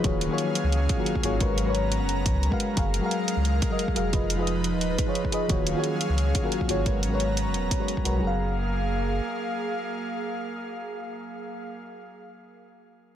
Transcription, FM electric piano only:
0.03 D#3 A#3 F4 F#4 G#4 C#5
0.27 D#3 A#3 F4 F#4
0.32 G#4 C#5
0.97 D#3 A#3 F4 F#4 G#4 A#4
1.22 D#3 A#3 F4 F#4 G#4 C#5
1.39 G#3 F#4 A#4 B4 C#5
1.64 G#3 F#4 A#4
1.68 B4 C#5
2.50 G#3 F#4 A#4 B4 F5
2.76 F#3 F#4 G#4 A#4 F5
2.99 F#3 F#4 G#4
3.04 A#4 F5
3.69 F#3 F#4 G#4 A#4 D#5
3.94 F#3 F#4 G#4 A#4 F5
4.12 F3 F4 G#4 B4 D#5
4.36 F3 F4 G#4
4.41 B4 D#5
5.06 F3 F4 G#4 B4 C#5
5.31 F3 F4 G#4 B4 D#5
5.48 D#3 A#3 F4 F#4 G#4 C#5
5.73 D#3 A#3 F4 F#4
5.78 G#4 C#5
6.42 D#3 A#3 F4 F#4 G#4 A#4
6.67 D#3 A#3 F4 F#4 G#4 C#5
6.84 G#3 F#4 A#4 B4 C#5
7.09 G#3 F#4 A#4
7.13 B4 C#5
7.79 G#3 F#4 A#4 B4 C#5
8.04 G#3 F#4 A#4 B4 C#5
8.18 F#3 F#4
8.22 G#4 A#4
8.27 F5

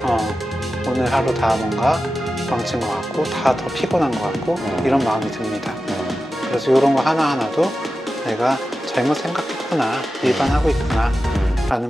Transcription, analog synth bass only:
0.08 F2
0.18 F2
0.29 F2
0.51 F2
0.62 F2
0.73 F2
0.95 F2
1.06 F2
1.17 D#2
1.39 F2
1.50 F2
1.61 F2
1.83 F2
1.94 F2
2.05 F2
2.27 F2
2.37 F2
2.48 F2
2.70 F2
2.81 F2
2.92 F2
3.14 F2
3.25 F2
3.36 F2
3.58 D#2
3.69 D#2
3.80 D#2
4.02 D#2
4.13 D#2
4.24 D#2
4.46 D#2
4.56 D#2
4.67 C#2
4.89 D#2
5.00 D#2
5.11 D#2
5.33 D#2
5.44 D#2
5.55 D#2
5.77 D#2
5.88 D#2
5.99 D#2
6.21 D#2
6.32 D#2
6.43 C#2
6.64 D#2
6.75 D#2
6.86 D#2
7.08 A#1
7.19 A#1
7.30 A#1
7.52 A#1
7.63 A#1
7.74 A#1
7.96 A#1
8.07 A#1
8.18 G#1
8.40 A#1
8.51 A#1
8.62 A#1
8.83 A#1
8.94 A#1
9.05 A#1
9.27 A#1
9.38 A#1
9.49 A#1
9.71 A#1
9.82 A#1
9.93 A#1
10.15 A#1
10.26 A#1
10.37 C2
10.59 D#2
10.70 D#2
10.81 D#2
11.03 D#2
11.13 D#2
11.24 D#2
11.46 D#2
11.57 D#2

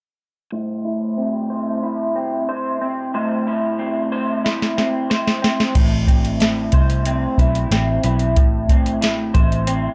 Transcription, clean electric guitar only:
0.52 A2 C5
0.85 E4
1.18 C4
1.50 C5
1.83 E4
2.16 C4
2.49 C5
2.81 C4
3.14 A2 C5
3.47 E4
3.79 C4
4.12 C5
4.44 E4
4.78 C4
5.10 C5
5.42 C4
5.75 A2
6.08 C4
6.41 E4
6.73 C5
7.06 C4
7.39 E4
7.72 C4
8.04 E4
8.37 A2
8.70 C4
9.01 E4
9.34 C5
9.67 C4

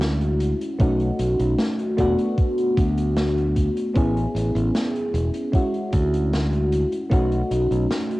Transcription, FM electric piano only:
Already playing: G#3 C#4 E4 F#4
0.79 A3 C#4 D#4 F#4
1.97 A3 B3 D4 F#4
3.94 B3 C#4 E4 G#4
5.52 G#3 C#4 E4 F#4
7.10 A3 C#4 D#4 F#4

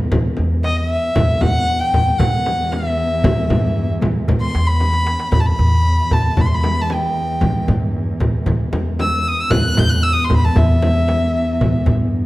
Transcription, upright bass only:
0.12 E3
0.38 E2
1.16 E2
1.42 E2
1.93 E2
2.20 E2
3.24 E3
3.50 G2
4.01 E2
4.28 E3
4.55 E2
5.32 E2
5.59 E2
6.11 E2
6.37 E2
7.42 E3
7.68 G2
8.20 E2
8.46 E3
8.72 E2
9.51 E2
9.78 E2
10.30 E2
10.56 E2
11.61 E3
11.88 G2

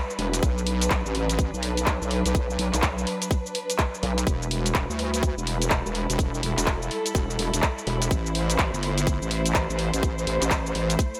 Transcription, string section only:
Already playing: G3 E4 B4
0.43 F#3 D4
4.27 G3 E4
6.19 A4
8.11 A3 C5

